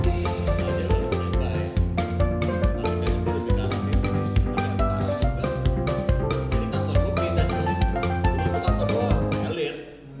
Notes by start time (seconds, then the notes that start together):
0.03 F2 F4, kick, crash
0.25 C4 F4 A4, cross-stick, closed hi-hat, high conga
0.37 F2, closed hi-hat
0.47 C4 F4 A4 D5, kick, closed hi-hat, low conga
0.58 C4 F4 G4, cross-stick, high conga
0.67 C4 F4 A4 C5, closed hi-hat, low conga
0.79 closed hi-hat, high conga
0.89 A4, kick, closed hi-hat, high conga
1.01 C4 F4 A4, high conga
1.11 F2 C4 F4 G4 A4, cross-stick, closed hi-hat
1.23 closed hi-hat
1.33 C4 F4 A4, kick, closed hi-hat
1.54 C4 F4 A4, closed hi-hat, low conga
1.66 closed hi-hat
1.77 F2, kick, closed hi-hat
1.98 A#3 D4 F4 F5, cross-stick, closed hi-hat, high conga
2.09 F2, closed hi-hat
2.19 A#3 D4 F4 D5, kick, closed hi-hat, low conga
2.31 A#3 D4 F4, high conga
2.41 A#3 D4 F4, cross-stick, closed hi-hat, low conga
2.48 C5, high conga
2.53 closed hi-hat
2.62 D5, kick, closed hi-hat, high conga
2.74 A#3 D4 F4, high conga
2.84 F2 A#3 D4 F4 A4, cross-stick, closed hi-hat
2.96 closed hi-hat
3.06 A#3 D4 F4, kick, cross-stick, closed hi-hat
3.26 A#3 D4 F4 A#4, closed hi-hat, low conga
3.40 closed hi-hat
3.49 G2 B4, kick, closed hi-hat
3.64 G4
3.71 B3 D4 G4, cross-stick, closed hi-hat, high conga
3.82 G2, closed hi-hat
3.92 B3 D4 G4, kick, closed hi-hat, low conga
4.03 B3 D4 G4, cross-stick, high conga
4.14 B3 D4 G4, closed hi-hat, low conga
4.26 closed hi-hat, high conga
4.36 kick, closed hi-hat, high conga
4.46 B3 D4 G4, high conga
4.57 G2 B3 D4 G4 G5, cross-stick, closed hi-hat
4.69 closed hi-hat
4.79 B3 D4 G4 E5, kick, closed hi-hat
5.00 B3 D4 G4, closed hi-hat, low conga
5.09 D5, closed hi-hat
5.22 C2 F5, kick, closed hi-hat
5.43 C4 F4 G4 C5, cross-stick, closed hi-hat, high conga, low conga
5.55 C2, closed hi-hat
5.65 C4 F4 G4, kick, closed hi-hat, low conga
5.76 C4 F4 G4, high conga
5.87 C4 F4 G4 D5, cross-stick, closed hi-hat, low conga
5.98 closed hi-hat, high conga
6.08 C2 C5, kick, closed hi-hat, high conga
6.19 C4 E4 G4 A4, high conga
6.30 C2 C4 E4 A#4, cross-stick, closed hi-hat
6.42 closed hi-hat
6.51 A2 C4 E4 G4, kick, cross-stick, closed hi-hat
6.73 G2 C4 E4 G4 C5, closed hi-hat, low conga
6.85 closed hi-hat
6.95 F2 D5, kick, closed hi-hat
7.16 C4 F4 A4 E5, cross-stick, closed hi-hat, high conga
7.28 F2, closed hi-hat
7.37 C4 F4 A4 F5, kick, closed hi-hat, low conga
7.49 C4 F4 A4 G5, cross-stick, high conga
7.59 C4 F4 A4, closed hi-hat, low conga
7.66 A5, high conga
7.71 closed hi-hat
7.80 G5, kick, closed hi-hat, high conga
7.91 C4 F4 A4, high conga
7.95 F5
8.03 F2 C4 F4 A4, cross-stick, closed hi-hat
8.10 G5
8.14 closed hi-hat
8.24 C4 F4 A4 A5, kick, closed hi-hat
8.38 G5
8.45 C4 F4 A4, closed hi-hat, low conga
8.54 F5, closed hi-hat
8.67 G#2 D#5, kick, closed hi-hat
8.81 D5
8.89 C4 D#4 G#4, cross-stick, closed hi-hat, high conga
8.95 D5
9.00 G#2, closed hi-hat
9.10 C4 D#4 G#4 C5, kick, closed hi-hat, low conga
9.21 C4 D#4 G#4, high conga
9.31 C4 D#4 G#4, cross-stick, closed hi-hat, low conga
9.43 closed hi-hat, high conga